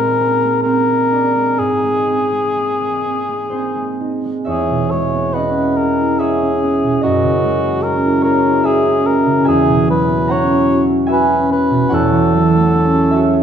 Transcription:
0.00 1.63 A#2 medium
0.00 0.88 G#3 soft
0.00 0.13 A#3 soft
0.00 0.19 C4 soft
0.00 0.62 A#4 medium
0.20 0.64 C4 soft
0.42 0.81 A#3 soft
0.63 2.06 C4 soft
0.63 1.60 A#4 medium
0.89 1.34 G#3 soft
1.12 1.63 D4 soft
1.36 1.82 G#3 soft
1.59 4.51 G#2 soft
1.59 4.00 G#4 medium
1.83 2.31 G#3 soft
2.07 3.04 C4 soft
2.32 2.80 G#3 soft
2.57 2.97 A#3 soft
2.81 3.74 G#3 soft
3.05 3.51 C4 soft
3.28 3.69 A#3 soft
3.50 4.51 C4 soft
3.50 5.78 G#4 soft
3.50 4.50 C5 medium
3.75 4.24 G#3 soft
4.00 4.51 D#4 soft
4.25 4.91 G#3 soft
4.45 7.06 E2 soft
4.45 4.92 G#4 soft
4.45 6.19 C#5 medium
4.45 6.18 E5 medium
4.70 6.82 B2 soft
4.91 7.42 G#3 soft
4.91 5.35 C#5 soft
5.14 6.62 B3 soft
5.34 6.41 C#4 soft
5.34 5.78 B4 soft
5.34 7.00 D#5 soft
5.34 6.78 F#5 medium
5.58 6.00 E4 soft
5.77 6.20 G#4 soft
5.77 6.21 A#4 soft
6.01 8.04 E4 soft
6.19 7.02 G#4 soft
6.19 8.23 G#4 soft
6.19 8.20 C#5 soft
6.19 8.62 E5 medium
6.42 7.82 C#4 soft
6.63 7.07 B3 soft
6.83 7.07 B2 soft
7.01 9.51 F#2 soft
7.01 7.84 F#4 soft
7.01 8.22 A#4 medium
7.01 9.50 D#5 medium
7.23 9.25 C#3 soft
7.43 11.33 G#3 soft
7.64 9.04 A#3 soft
7.83 8.84 C#4 soft
7.83 8.23 A#4 medium
8.05 8.44 E4 soft
8.22 8.64 G#4 soft
8.22 9.50 A#4 soft
8.22 8.67 A#4 medium
8.22 8.63 C#5 medium
8.45 10.48 E4 soft
8.63 12.55 G#4 soft
8.63 9.08 G#4 medium
8.63 11.89 C#5 medium
8.63 9.45 E5 medium
8.86 10.28 C#4 soft
9.06 9.50 A#3 soft
9.06 9.47 A#4 medium
9.26 9.50 C#3 soft
9.45 11.90 E2 medium
9.45 9.88 G#4 medium
9.45 11.06 E5 medium
9.45 11.05 G#5 medium
9.67 11.69 B2 soft
9.87 12.32 F#3 soft
9.87 10.33 B4 medium
10.08 11.49 B3 soft
10.27 11.28 C#4 soft
10.27 10.85 C#5 medium
10.27 11.88 F#5 medium
10.27 11.66 A#5 medium
10.49 10.88 E4 soft
10.70 11.07 F#4 soft
10.89 13.42 E4 soft
11.07 13.12 F#4 soft
11.07 13.10 E5 medium
11.07 13.42 G#5 medium
11.12 11.48 B4 medium
11.29 12.72 C#4 soft
11.50 11.95 B3 soft
11.50 11.95 B4 medium
11.70 11.95 B2 soft
11.89 13.42 E2 medium
11.89 13.11 C#5 medium
11.89 13.42 F#5 medium
11.94 13.42 A4 medium
12.12 13.42 E3 soft
12.33 13.42 F#3 soft
12.53 13.42 A3 soft
12.73 13.42 C#4 soft
12.93 13.32 G#4 soft
13.11 13.42 F#4 soft
13.11 13.42 C#5 medium
13.11 13.42 E5 medium
13.33 13.42 G#4 soft

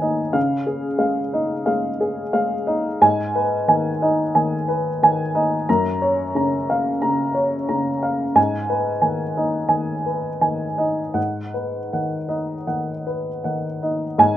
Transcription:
0.00 0.38 D#3 soft
0.00 0.02 D#4 soft
0.00 0.35 D#4 soft
0.00 0.38 B4 soft
0.00 0.02 D#5 soft
0.00 0.35 D#5 soft
0.00 0.38 G#5 medium
0.33 1.63 C#3 medium
0.33 0.87 F5 medium
0.67 1.20 G#4 soft
0.98 1.53 G#3 soft
0.98 1.53 F5 medium
1.33 1.88 D#4 soft
1.33 1.88 D#5 soft
1.66 2.21 G#3 soft
1.66 2.21 F5 medium
2.01 2.55 G#4 soft
2.33 2.88 G#3 soft
2.33 2.88 F5 medium
2.67 3.01 D#4 soft
2.67 3.01 D#5 medium
3.01 4.30 G#2 medium
3.01 3.54 G#5 medium
3.35 3.88 B4 medium
3.68 4.21 D#3 soft
3.68 4.21 G#5 medium
4.02 4.54 D#4 soft
4.02 4.54 D#5 medium
4.35 4.88 D#3 soft
4.35 4.88 G#5 medium
4.68 5.22 B4 medium
5.03 5.55 D#3 medium
5.03 5.56 G#5 medium
5.35 5.68 D#4 soft
5.35 5.68 D#5 medium
5.69 6.98 F#2 medium
5.69 6.22 A#5 medium
6.02 6.55 C#5 medium
6.35 6.88 C#3 soft
6.35 6.89 A#5 medium
6.70 7.22 F5 medium
7.02 7.55 C#3 soft
7.02 7.55 A#5 medium
7.35 7.89 C#5 medium
7.69 8.23 C#3 soft
7.69 8.23 A#5 medium
8.03 8.37 F5 medium
8.35 9.67 G#2 medium
8.35 8.90 G#5 medium
8.70 9.23 B4 medium
9.02 9.57 D#3 soft
9.02 9.57 G#5 medium
9.37 9.93 D#4 soft
9.37 9.93 D#5 soft
9.69 10.27 D#3 soft
9.69 10.27 G#5 medium
10.06 10.64 B4 soft
10.41 11.01 D#3 soft
10.41 11.01 G#5 soft
10.78 11.16 D#4 soft
10.78 11.16 D#5 soft
11.14 12.64 G#2 soft
11.14 11.77 F#5 medium
11.54 12.16 B4 soft
11.93 12.54 D#3 soft
11.93 12.54 F#5 soft
12.29 12.91 D#4 soft
12.29 12.91 D#5 soft
12.67 13.28 D#3 soft
12.67 13.28 F#5 soft
13.07 13.66 B4 soft
13.44 14.04 D#3 soft
13.44 14.04 F#5 soft
13.82 14.18 D#4 soft
13.82 14.19 D#5 soft
14.18 14.37 G#2 medium
14.18 14.37 G#5 medium

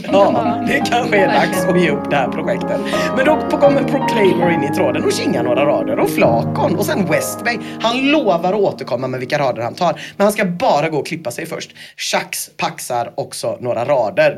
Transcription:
0.08 1.52 G#2 soft
0.08 0.46 D#5 medium
0.28 0.58 G#3 soft
0.45 0.65 C4 soft
0.45 0.65 G#4 soft
0.45 0.83 F5 medium
0.67 0.96 D#3 soft
0.81 1.13 G#3 soft
0.81 1.19 G5 medium
1.02 1.31 D#3 soft
1.18 1.37 C4 soft
1.18 1.37 G#4 soft
1.18 1.55 G#5 medium
1.39 1.57 G#3 soft
1.53 2.92 F2 medium
1.53 2.95 C#5 medium
1.73 2.02 G#3 soft
1.90 2.07 C#4 soft
1.90 2.07 G#4 soft
2.09 2.37 F3 soft
2.26 2.54 G#3 soft
2.44 2.72 F3 soft
2.61 2.77 C#4 soft
2.61 2.77 G#4 soft
2.78 2.96 G#3 soft
2.93 3.65 F2 medium
2.93 3.29 D#5 medium
3.13 3.41 G#3 soft
3.28 3.47 C#4 soft
3.28 3.47 A#4 medium
3.28 3.66 F5 medium
3.48 3.67 F3 soft
3.63 4.44 D#2 medium
3.63 4.04 G5 medium
3.84 4.17 D#3 soft
4.01 4.23 C#4 soft
4.01 4.23 A#4 soft
4.01 4.45 A#5 medium
4.23 4.45 A#2 soft
4.42 6.20 G#2 medium
4.42 5.77 G#5 medium
4.67 5.02 D#3 soft
4.89 5.09 C4 soft
4.89 5.09 G#4 soft
5.11 5.47 G#3 soft
5.33 5.70 D#3 soft
5.55 5.93 G#3 soft
5.78 6.00 C4 soft
5.78 6.00 G#4 soft
6.01 6.24 D#3 soft
6.24 10.89 G#1 medium
6.24 10.88 D#2 medium
7.10 11.20 G#4 soft
7.10 11.21 C5 soft
7.14 11.22 D#5 soft

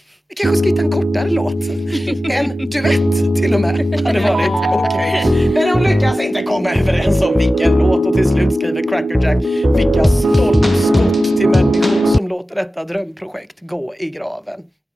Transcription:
0.43 2.80 F#2 medium
0.43 2.80 A3 medium
0.43 2.80 C#4 medium
0.43 2.81 E4 medium
0.43 2.81 G#4 medium
2.83 5.20 F#2 medium
2.83 5.20 A3 medium
2.83 5.20 C#4 medium
2.83 5.21 E4 medium
2.83 5.21 G#4 medium
4.35 4.52 B5 medium
4.54 4.64 A5 medium
4.65 4.82 F#5 medium
4.84 5.22 E5 medium
5.24 5.49 E1 medium
5.24 6.71 B3 medium
5.24 6.71 D#4 medium
5.24 6.72 F#4 medium
5.24 6.72 G#4 medium
5.74 5.83 B1 medium
5.85 6.09 G#1 loud
6.75 6.99 E1 loud
7.05 7.20 G#1 medium
7.05 7.23 E4 soft
7.05 7.23 C#5 medium
7.24 7.53 D#4 medium
7.24 7.52 B4 medium
7.35 7.50 B1 medium
7.54 7.63 B3 medium
7.54 7.65 G#4 medium
7.64 7.89 C#2 loud
7.64 9.40 B3 medium
7.64 9.41 D#4 medium
7.64 9.41 E4 medium
7.64 9.42 G#4 medium
8.14 8.23 B1 medium
8.25 8.49 C#2 loud
9.15 9.39 B1 medium
9.45 9.63 B3 soft
9.45 9.63 G#4 medium
9.64 9.72 C#2 medium
9.64 9.74 D#4 medium
9.64 9.74 B4 medium
9.75 9.90 F#1 medium
9.75 9.93 E4 medium
9.75 9.93 C#5 medium
9.94 10.02 E1 medium
9.94 10.22 B3 soft
9.94 10.22 G#4 medium
10.04 10.20 F#1 loud
10.04 kick loud
10.04 closed hi-hat medium
10.23 10.71 A3 medium
10.23 10.72 C#4 medium
10.23 10.72 E4 medium
10.23 10.72 G#4 medium
10.34 kick medium
10.34 closed hi-hat medium
10.53 10.62 A1 medium
10.53 kick medium
10.53 closed hi-hat soft
10.63 10.80 F#1 medium
10.63 snare loud
10.63 clap medium
10.63 closed hi-hat medium
10.83 11.32 A3 medium
10.83 11.32 C#4 medium
10.83 11.32 E4 medium
10.83 11.32 G#4 medium
10.94 11.10 F#2 loud
10.94 kick medium
10.94 snare medium
10.94 closed hi-hat medium
11.14 closed hi-hat medium
11.24 closed hi-hat medium
11.43 11.48 C#2 soft
11.43 11.92 A3 medium
11.43 11.92 C#4 medium
11.43 11.92 E4 medium
11.43 11.92 G#4 medium
11.54 11.70 C#2 medium
11.54 kick medium
11.54 closed hi-hat medium
11.74 closed hi-hat soft
11.83 snare loud
11.83 clap medium
11.83 closed hi-hat medium
12.03 12.18 A3 medium
12.03 12.18 C#4 medium
12.03 12.18 E4 medium
12.03 12.18 G#4 medium
12.14 12.18 A1 medium
12.14 kick medium
12.14 closed hi-hat medium

